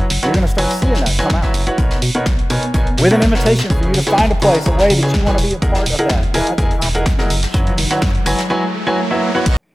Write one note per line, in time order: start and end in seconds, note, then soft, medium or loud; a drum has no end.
0.10 0.18 F#1 medium
0.10 snare soft
0.10 closed hi-hat medium
0.10 open hi-hat loud
0.23 0.39 F#3 medium
0.23 0.39 E4 medium
0.23 0.39 F#4 medium
0.23 0.39 B4 medium
0.23 0.39 C#5 medium
0.23 0.39 F#5 medium
0.23 snare soft
0.23 closed hi-hat soft
0.34 0.50 F#2 medium
0.34 kick loud
0.34 snare loud
0.34 closed hi-hat medium
0.47 closed hi-hat soft
0.58 0.66 F#1 medium
0.58 0.69 F#3 medium
0.58 0.69 E4 medium
0.58 0.69 F#4 medium
0.58 0.69 B4 medium
0.58 0.69 C#5 medium
0.58 0.69 G#5 loud
0.58 open hi-hat medium
0.71 closed hi-hat medium
0.82 0.90 F#2 medium
0.82 0.93 F#3 medium
0.82 0.93 E4 medium
0.82 0.93 F#4 medium
0.82 0.93 B4 medium
0.82 0.93 C#5 medium
0.82 0.93 G#5 loud
0.82 kick loud
0.82 closed hi-hat medium
0.95 snare medium
0.95 closed hi-hat soft
1.06 1.22 F#1 loud
1.06 closed hi-hat medium
1.06 open hi-hat loud
1.19 1.29 F#3 medium
1.19 1.29 E4 medium
1.19 1.29 F#4 medium
1.19 1.29 B4 medium
1.19 1.29 C#5 medium
1.19 1.29 G#5 loud
1.19 snare soft
1.19 closed hi-hat soft
1.30 1.38 F#2 loud
1.30 kick loud
1.30 snare loud
1.30 closed hi-hat medium
1.42 1.59 F#3 medium
1.42 1.59 E4 medium
1.42 1.59 F#4 medium
1.42 1.59 B4 medium
1.42 1.59 C#5 medium
1.42 1.59 E5 medium
1.42 kick medium
1.42 snare soft
1.54 1.70 F#1 loud
1.54 closed hi-hat medium
1.54 open hi-hat loud
1.67 1.76 E4 medium
1.67 1.76 F#4 medium
1.67 1.76 B4 medium
1.67 1.76 C#5 medium
1.67 1.76 F#5 medium
1.67 closed hi-hat soft
1.78 1.94 B1 loud
1.78 1.95 B2 medium
1.78 1.95 D#4 medium
1.78 1.95 A#4 medium
1.78 1.95 B4 medium
1.78 1.95 C#5 medium
1.78 1.95 F#5 medium
1.78 kick loud
1.78 closed hi-hat medium
1.91 snare soft
1.91 closed hi-hat soft
2.02 2.10 B2 medium
2.02 closed hi-hat medium
2.02 open hi-hat loud
2.15 2.31 B2 medium
2.15 2.31 D#4 medium
2.15 2.31 A#4 medium
2.15 2.31 B4 medium
2.15 2.31 C#5 medium
2.15 2.31 F#5 medium
2.15 closed hi-hat medium
2.26 2.42 B1 medium
2.26 kick loud
2.26 snare loud
2.26 closed hi-hat medium
2.39 closed hi-hat soft
2.50 2.58 B2 medium
2.50 2.61 B2 loud
2.50 2.61 D#4 medium
2.50 2.61 A#4 medium
2.50 2.61 B4 medium
2.50 2.61 C#5 medium
2.50 2.61 G#5 loud
2.50 closed hi-hat medium
2.50 open hi-hat medium
2.63 closed hi-hat medium
2.74 2.90 B1 medium
2.74 2.85 B2 loud
2.74 2.85 D#4 medium
2.74 2.85 A#4 medium
2.74 2.85 B4 medium
2.74 2.85 C#5 medium
2.74 2.85 G#5 loud
2.74 kick loud
2.74 closed hi-hat medium
2.87 closed hi-hat soft
2.97 3.24 B2 medium
2.97 snare soft
2.97 closed hi-hat medium
2.97 open hi-hat loud
3.11 3.21 B2 medium
3.11 3.21 D#4 medium
3.11 3.21 A#4 medium
3.11 3.21 B4 medium
3.11 3.21 C#5 medium
3.11 3.21 F#5 medium
3.11 closed hi-hat soft
3.22 3.30 B1 medium
3.22 kick loud
3.22 snare loud
3.22 closed hi-hat medium
3.35 3.45 B2 medium
3.35 3.45 D#4 medium
3.35 3.45 A#4 medium
3.35 3.45 B4 medium
3.35 3.45 C#5 medium
3.35 3.45 F#5 medium
3.35 snare medium
3.45 3.62 B2 medium
3.45 closed hi-hat medium
3.45 open hi-hat medium
3.59 snare soft
3.59 closed hi-hat soft
3.70 3.86 C#2 loud
3.70 3.87 C#3 medium
3.70 3.87 E4 medium
3.70 3.87 G#4 medium
3.70 3.87 B4 medium
3.70 3.87 C#5 medium
3.70 3.87 G#5 medium
3.70 kick loud
3.70 closed hi-hat medium
3.83 closed hi-hat soft
3.94 4.02 C#3 medium
3.94 snare soft
3.94 closed hi-hat medium
3.94 open hi-hat medium
4.07 4.23 C#3 medium
4.07 4.23 E4 medium
4.07 4.23 G#4 medium
4.07 4.23 B4 medium
4.07 4.23 C#5 medium
4.07 4.23 G#5 medium
4.07 snare soft
4.07 closed hi-hat medium
4.18 4.34 C#2 medium
4.18 kick loud
4.18 snare loud
4.18 closed hi-hat medium
4.31 closed hi-hat soft
4.42 4.50 C#3 medium
4.42 4.53 C#3 loud
4.42 4.53 E4 medium
4.42 4.53 G#4 medium
4.42 4.53 B4 medium
4.42 4.53 C#5 medium
4.42 4.53 A#5 loud
4.42 open hi-hat medium
4.55 closed hi-hat medium
4.66 4.82 C#2 medium
4.66 4.77 C#3 loud
4.66 4.77 E4 medium
4.66 4.77 G#4 medium
4.66 4.77 B4 medium
4.66 4.77 C#5 medium
4.66 4.77 A#5 loud
4.66 kick loud
4.66 closed hi-hat medium
4.79 snare medium
4.79 closed hi-hat soft
4.90 5.16 C#3 medium
4.90 closed hi-hat medium
4.90 open hi-hat loud
5.03 5.13 C#3 medium
5.03 5.13 E4 medium
5.03 5.13 G#4 medium
5.03 5.13 B4 medium
5.03 5.13 C#5 medium
5.03 5.13 G#5 medium
5.03 snare soft
5.03 closed hi-hat soft
5.14 5.22 C#2 medium
5.14 kick loud
5.14 snare loud
5.14 closed hi-hat medium
5.26 5.37 E3 medium
5.26 5.37 E4 medium
5.26 5.37 G#4 medium
5.26 5.37 B4 medium
5.26 5.37 C#5 medium
5.26 5.37 G#5 loud
5.26 kick medium
5.26 snare medium
5.38 5.54 E1 medium
5.38 closed hi-hat medium
5.38 open hi-hat medium
5.51 closed hi-hat medium
5.62 5.78 E2 loud
5.62 5.79 E3 medium
5.62 5.79 E4 medium
5.62 5.79 G#4 medium
5.62 5.79 A#4 medium
5.62 5.79 D#5 medium
5.62 5.79 F#5 medium
5.62 kick loud
5.62 closed hi-hat medium
5.62 riser medium
5.75 snare soft
5.75 closed hi-hat soft
5.86 5.94 E1 medium
5.86 closed hi-hat medium
5.86 open hi-hat loud
5.99 6.15 E3 medium
5.99 6.15 E4 medium
5.99 6.15 G#4 medium
5.99 6.15 A#4 medium
5.99 6.15 D#5 medium
5.99 6.15 F#5 medium
5.99 closed hi-hat medium
6.09 6.26 E2 medium
6.09 kick loud
6.09 snare loud
6.09 closed hi-hat medium
6.23 closed hi-hat soft
6.34 6.42 E1 medium
6.34 6.45 E3 medium
6.34 6.45 E4 medium
6.34 6.45 G#4 medium
6.34 6.45 A#4 medium
6.34 6.45 D#5 medium
6.34 6.45 G#5 loud
6.34 closed hi-hat medium
6.34 open hi-hat medium
6.47 closed hi-hat medium
6.58 6.74 E2 medium
6.58 6.69 E3 loud
6.58 6.69 E4 medium
6.58 6.69 G#4 medium
6.58 6.69 A#4 medium
6.58 6.69 D#5 medium
6.58 6.69 G#5 loud
6.58 kick loud
6.58 closed hi-hat medium
6.71 closed hi-hat soft
6.81 7.08 E1 medium
6.81 snare medium
6.81 closed hi-hat medium
6.81 open hi-hat loud
6.95 7.05 E3 medium
6.95 7.05 E4 medium
6.95 7.05 G#4 medium
6.95 7.05 A#4 medium
6.95 7.05 D#5 medium
6.95 7.05 F#5 loud
6.95 closed hi-hat medium
7.06 7.14 E2 medium
7.06 kick loud
7.06 snare loud
7.06 closed hi-hat medium
7.19 7.29 F#3 medium
7.19 7.29 E4 medium
7.19 7.29 G#4 medium
7.19 7.29 A#4 medium
7.19 7.29 D#5 medium
7.19 7.29 F#5 medium
7.19 snare soft
7.30 7.46 F#1 medium
7.30 closed hi-hat medium
7.30 open hi-hat medium
7.43 snare soft
7.43 closed hi-hat medium
7.54 7.70 F#2 loud
7.54 7.71 F#3 medium
7.54 7.71 E4 medium
7.54 7.71 F#4 medium
7.54 7.71 B4 medium
7.54 7.71 C#5 medium
7.54 7.71 F#5 medium
7.54 kick loud
7.54 closed hi-hat medium
7.67 closed hi-hat soft
7.77 7.86 F#1 medium
7.77 snare soft
7.77 closed hi-hat medium
7.77 open hi-hat medium
7.90 8.07 F#3 medium
7.90 8.07 E4 medium
7.90 8.07 F#4 medium
7.90 8.07 B4 medium
7.90 8.07 C#5 medium
7.90 8.07 F#5 medium
7.90 snare soft
7.90 closed hi-hat medium
8.02 8.18 F#2 medium
8.02 kick loud
8.02 snare loud
8.02 closed hi-hat medium
8.15 closed hi-hat soft
8.26 8.34 F#1 medium
8.26 8.37 F#3 medium
8.26 8.37 E4 medium
8.26 8.37 F#4 medium
8.26 8.37 B4 medium
8.26 8.37 C#5 medium
8.26 8.37 G#5 loud
8.26 closed hi-hat medium
8.26 open hi-hat medium
8.38 snare soft
8.38 closed hi-hat medium
8.50 8.61 F#3 loud
8.50 8.61 E4 medium
8.50 8.61 F#4 medium
8.50 8.61 B4 medium
8.50 8.61 C#5 medium
8.50 8.61 G#5 loud
8.87 8.97 F#3 medium
8.87 8.97 E4 medium
8.87 8.97 F#4 medium
8.87 8.97 B4 medium
8.87 8.97 C#5 medium
8.87 8.97 G#5 loud
9.11 9.27 F#3 medium
9.11 9.27 E4 medium
9.11 9.27 F#4 medium
9.11 9.27 B4 medium
9.11 9.27 C#5 medium
9.11 9.27 E5 medium
9.35 9.44 E4 medium
9.35 9.44 F#4 medium
9.35 9.44 B4 medium
9.35 9.44 C#5 medium
9.35 9.44 F#5 medium
9.46 9.57 B1 loud
9.46 9.57 B2 medium
9.46 9.57 D#4 medium
9.46 9.57 A#4 medium
9.46 9.57 B4 medium
9.46 9.57 C#5 medium
9.46 9.57 F#5 medium
9.46 9.57 A#5 medium
9.46 9.57 C#6 medium
9.46 9.57 D#6 medium
9.46 kick loud
9.46 closed hi-hat medium
9.46 closed hi-hat loud
9.46 crash loud
9.46 impact medium